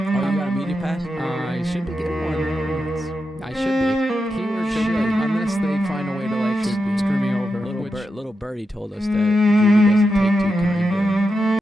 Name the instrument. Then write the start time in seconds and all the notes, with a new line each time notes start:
cello
Already playing: G3
0.64 F3
1.05 D#3
1.46 F3
1.91 D#2 D#3
3.54 C4
4.10 A#3
4.29 A3
5.47 G3
5.85 F#3
6.25 A3
6.64 G3
8.97 G#3
10.13 G3
10.51 F3
10.91 G3
11.33 A3